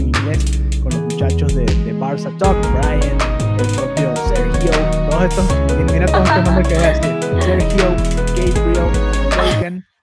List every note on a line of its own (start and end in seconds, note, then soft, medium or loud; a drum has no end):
0.00 0.16 C#2 loud
0.00 0.96 C#3 medium
0.00 0.96 G#3 medium
0.00 0.97 A#3 medium
0.00 2.01 E4 medium
0.00 0.31 F#4 medium
0.14 0.33 G#2 loud
0.14 clap loud
0.14 closed hi-hat medium
0.34 0.89 B1 loud
0.34 closed hi-hat soft
0.40 closed hi-hat medium
0.47 closed hi-hat medium
0.53 closed hi-hat medium
0.72 closed hi-hat medium
0.90 2.49 E3 medium
0.90 4.03 B3 medium
0.90 3.20 G#4 medium
0.90 closed hi-hat medium
0.90 swell medium
1.10 closed hi-hat medium
1.21 1.48 E2 loud
1.30 closed hi-hat medium
1.49 1.67 E1 loud
1.49 closed hi-hat medium
1.68 kick loud
1.68 snare medium
2.42 2.65 G#1 loud
2.42 3.96 B2 medium
2.42 3.96 D#3 medium
2.42 4.02 G#3 medium
2.42 3.96 G#3 medium
2.42 2.61 G#3 medium
2.42 5.15 D#4 medium
2.42 3.96 D#4 medium
2.42 2.60 G#4 loud
2.42 4.03 B4 medium
2.42 closed hi-hat medium
2.42 impact medium
2.63 2.73 B1 loud
2.63 2.80 A#3 medium
2.63 2.79 A#4 medium
2.63 closed hi-hat medium
2.73 2.82 G#1 loud
2.82 3.37 G#1 loud
2.82 2.99 B3 medium
2.82 2.99 B4 medium
2.82 closed hi-hat medium
3.01 3.18 C#4 medium
3.01 3.17 C#5 medium
3.01 closed hi-hat medium
3.20 3.57 D#4 medium
3.20 3.57 D#5 medium
3.20 clap loud
3.20 closed hi-hat medium
3.40 3.76 G#2 loud
3.40 closed hi-hat medium
3.59 3.75 B3 medium
3.59 3.75 B4 medium
3.59 closed hi-hat soft
3.64 closed hi-hat medium
3.69 closed hi-hat medium
3.73 closed hi-hat medium
3.78 3.94 C#4 medium
3.78 3.94 C#5 medium
3.78 closed hi-hat medium
3.95 5.55 D#3 medium
3.95 5.48 D#3 medium
3.95 5.48 F#3 medium
3.95 5.48 A#3 medium
3.95 7.09 A#3 medium
3.95 4.14 D#4 medium
3.95 5.48 F#4 medium
3.95 6.42 F#4 loud
3.95 4.13 D#5 loud
3.95 closed hi-hat medium
4.16 4.33 A#3 medium
4.16 4.32 A#4 medium
4.16 closed hi-hat medium
4.26 4.53 D#1 loud
4.35 4.52 B3 medium
4.35 4.51 B4 medium
4.35 closed hi-hat medium
4.54 5.37 D#1 loud
4.54 4.71 C#4 medium
4.54 4.70 C#5 medium
4.54 closed hi-hat medium
4.61 closed hi-hat medium
4.67 closed hi-hat medium
4.73 5.10 D#4 medium
4.73 5.09 D#5 medium
4.73 clap loud
4.73 closed hi-hat medium
4.93 closed hi-hat medium
5.11 5.48 A#3 medium
5.11 5.48 A#4 medium
5.11 closed hi-hat medium
5.31 open hi-hat medium
5.41 5.49 D#1 loud
5.48 5.78 C#2 loud
5.48 7.08 C#3 medium
5.48 7.01 C#3 medium
5.48 7.01 E3 medium
5.48 9.62 G#3 medium
5.48 7.08 G#3 medium
5.48 5.66 C#4 medium
5.48 8.53 E4 medium
5.48 8.13 E4 medium
5.48 5.66 C#5 loud
5.48 closed hi-hat medium
5.69 5.86 B3 medium
5.69 5.85 B4 medium
5.69 closed hi-hat medium
5.79 5.88 C#2 loud
5.88 6.28 C#2 loud
5.88 6.05 C#4 medium
5.88 6.04 C#5 medium
5.88 closed hi-hat medium
6.07 6.24 D#4 medium
6.07 6.23 D#5 medium
6.07 closed hi-hat medium
6.26 6.44 G#2 loud
6.26 6.63 E4 medium
6.26 6.62 E5 loud
6.26 clap loud
6.26 closed hi-hat medium
6.45 7.00 B1 loud
6.45 closed hi-hat medium
6.64 6.81 C#4 medium
6.64 6.81 C#5 medium
6.64 closed hi-hat soft
6.70 closed hi-hat medium
6.75 closed hi-hat medium
6.79 closed hi-hat medium
6.84 7.00 D#4 medium
6.84 7.00 D#5 medium
6.84 closed hi-hat medium
7.01 9.62 B2 medium
7.01 8.61 E3 medium
7.01 8.54 E3 medium
7.01 9.62 B3 medium
7.01 7.19 E4 medium
7.01 9.32 G#4 medium
7.01 7.19 E5 loud
7.01 closed hi-hat medium
7.22 7.38 B3 medium
7.22 7.38 B4 medium
7.22 closed hi-hat medium
7.32 7.59 E2 loud
7.41 7.58 C#4 medium
7.41 7.57 C#5 medium
7.41 closed hi-hat medium
7.60 7.97 E1 loud
7.60 7.77 D#4 medium
7.60 7.76 D#5 medium
7.60 closed hi-hat medium
7.70 closed hi-hat medium
7.79 8.16 E4 medium
7.79 8.15 E5 medium
7.79 clap loud
7.79 closed hi-hat medium
7.98 8.45 E1 loud
7.98 closed hi-hat soft
8.05 closed hi-hat medium
8.11 closed hi-hat medium
8.17 8.54 B3 medium
8.17 8.53 B4 medium
8.17 closed hi-hat soft
8.27 closed hi-hat medium
8.36 closed hi-hat medium
8.36 open hi-hat medium
8.42 closed hi-hat medium
8.47 8.55 E1 loud
8.47 closed hi-hat medium
8.51 9.62 G#3 medium
8.51 closed hi-hat soft
8.55 8.76 G#1 loud
8.55 9.62 D#3 medium
8.55 8.72 G#3 medium
8.55 9.62 D#4 medium
8.55 8.72 G#4 loud
8.55 9.62 B4 medium
8.55 closed hi-hat medium
8.75 8.84 B1 loud
8.75 8.91 A#3 medium
8.75 8.91 A#4 medium
8.75 9.62 C#5 medium
8.75 closed hi-hat medium
8.85 8.93 G#1 loud
8.94 9.49 G#1 loud
8.94 9.11 B3 medium
8.94 9.10 B4 medium
8.94 closed hi-hat medium
9.13 9.29 C#4 medium
9.13 9.29 C#5 medium
9.13 closed hi-hat medium
9.32 9.62 D#4 medium
9.32 9.62 D#5 medium
9.32 clap loud
9.32 closed hi-hat medium
9.51 9.62 G#2 loud
9.51 closed hi-hat medium